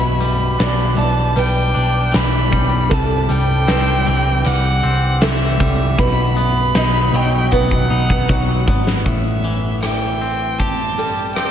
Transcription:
0.00 0.56 B1 medium
0.00 1.75 B2 medium
0.00 0.62 E3 medium
0.00 0.60 B4 medium
0.00 0.22 B5 medium
0.20 1.35 G3 medium
0.20 0.96 B5 medium
0.20 closed hi-hat medium
0.59 0.96 B1 medium
0.59 1.73 D4 medium
0.59 0.95 D5 medium
0.59 snare medium
0.59 closed hi-hat medium
0.97 1.34 B1 medium
0.97 2.11 E3 medium
0.97 1.36 D5 medium
0.97 1.40 A5 medium
0.97 closed hi-hat medium
1.36 1.72 B1 medium
1.36 2.51 G3 medium
1.36 2.13 B4 medium
1.36 2.17 G5 medium
1.36 closed hi-hat medium
1.74 2.11 B1 medium
1.74 2.90 D4 medium
1.74 closed hi-hat soft
2.12 2.50 B1 medium
2.12 2.90 E3 medium
2.12 2.94 B5 medium
2.12 snare loud
2.12 closed hi-hat medium
2.52 2.88 B1 medium
2.52 2.91 G3 medium
2.52 kick medium
2.52 closed hi-hat medium
2.89 3.27 C2 medium
2.89 4.83 C3 medium
2.89 3.67 A4 medium
2.89 3.33 A5 medium
2.89 kick medium
2.89 closed hi-hat medium
3.29 3.65 C2 medium
3.29 4.44 G3 medium
3.29 4.47 G5 medium
3.29 closed hi-hat medium
3.67 4.04 C2 medium
3.67 4.82 C4 medium
3.67 4.44 B4 medium
3.67 snare medium
3.67 closed hi-hat medium
4.07 4.42 C2 medium
4.07 5.20 E3 medium
4.07 closed hi-hat medium
4.45 4.81 C2 loud
4.45 5.59 G3 medium
4.45 5.24 F#5 medium
4.45 closed hi-hat medium
4.83 5.19 C2 medium
4.83 5.99 C4 medium
4.83 closed hi-hat medium
5.21 5.58 C2 medium
5.21 5.98 E3 medium
5.21 5.98 A4 medium
5.21 6.00 E5 medium
5.21 snare loud
5.21 closed hi-hat medium
5.60 5.96 C2 medium
5.60 5.99 G3 medium
5.60 kick medium
5.60 closed hi-hat medium
5.98 6.71 B1 medium
5.98 7.91 B2 medium
5.98 6.75 B4 medium
5.98 6.37 B5 medium
5.98 kick medium
5.98 closed hi-hat medium
6.37 7.51 B3 medium
6.37 7.16 B5 loud
6.37 closed hi-hat medium
6.75 7.11 B1 medium
6.75 7.89 D#4 medium
6.75 7.12 D#5 medium
6.75 snare loud
6.75 closed hi-hat medium
7.12 7.49 B1 medium
7.12 8.28 F#3 medium
7.12 7.52 D#5 medium
7.12 7.53 G5 medium
7.12 closed hi-hat medium
7.52 7.88 B1 loud
7.52 8.66 B3 medium
7.52 8.29 B4 medium
7.52 8.67 F#5 medium
7.52 kick medium
7.71 kick soft
7.90 8.26 B1 medium
7.90 9.06 D#4 medium
8.10 kick medium
8.29 8.65 B1 loud
8.29 9.06 F#3 medium
8.29 kick medium
8.68 9.04 G#1 medium
8.68 9.06 B3 medium
8.68 kick medium
8.87 snare medium
9.06 11.51 A1 medium
9.06 10.99 A2 soft
9.06 9.79 E5 medium
9.06 kick medium
9.06 closed hi-hat medium
9.44 9.83 E3 medium
9.44 closed hi-hat soft
9.83 11.51 E3 soft
9.83 10.60 E5 soft
9.83 10.60 G5 medium
9.83 cross-stick medium
9.83 closed hi-hat medium
10.21 11.35 C4 soft
10.21 closed hi-hat soft
10.59 11.51 G4 medium
10.59 11.35 A5 medium
10.59 kick medium
10.59 closed hi-hat medium
10.98 11.51 G3 medium
10.98 11.51 A4 soft
10.98 closed hi-hat soft
11.36 11.51 C4 medium
11.36 11.51 G5 medium
11.36 cross-stick medium
11.36 closed hi-hat medium

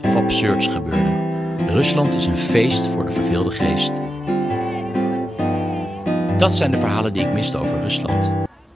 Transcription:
0.03 0.90 A2 medium
0.03 0.44 G3 medium
0.03 0.44 C4 medium
0.03 0.45 E4 medium
0.48 0.76 G3 medium
0.48 0.76 C4 medium
0.48 0.77 E4 medium
0.92 1.79 E3 medium
0.92 1.56 G3 medium
0.92 1.56 C4 medium
0.92 1.56 E4 medium
1.59 2.00 F3 medium
1.59 2.00 C4 medium
1.59 2.00 E4 medium
1.81 2.68 D3 medium
2.04 2.45 F3 medium
2.04 2.45 C4 medium
2.04 2.45 E4 medium
2.48 3.12 F3 medium
2.48 3.12 C4 medium
2.48 3.12 E4 medium
2.71 3.58 A2 medium
3.15 3.45 F3 medium
3.15 3.45 C4 medium
3.15 3.46 E4 medium
3.60 4.47 D3 medium
3.60 4.04 G3 medium
3.60 4.04 C4 medium
3.60 4.05 F4 medium
4.27 4.91 G3 medium
4.27 4.91 C4 medium
4.27 4.91 F4 medium
4.50 5.37 A2 medium
4.94 5.23 G3 soft
4.94 5.23 C4 medium
4.94 5.23 F4 medium
5.38 6.26 G2 medium
5.38 5.83 F3 medium
5.38 5.83 B3 medium
5.38 5.83 D#4 medium
6.06 6.69 F3 medium
6.06 6.69 B3 medium
6.06 6.70 D#4 medium
6.29 7.15 G2 medium
6.73 7.01 F3 medium
6.73 7.01 B3 medium
6.73 7.02 D#4 medium
7.18 8.05 C3 medium
7.18 7.47 E3 soft
7.18 7.47 A#3 medium
7.18 7.47 D4 medium
7.63 8.04 E3 medium
7.63 8.04 A#3 medium
7.63 8.04 D4 medium
8.08 8.46 G2 medium
8.08 8.46 E3 medium
8.08 8.46 A#3 medium
8.08 8.46 D4 medium

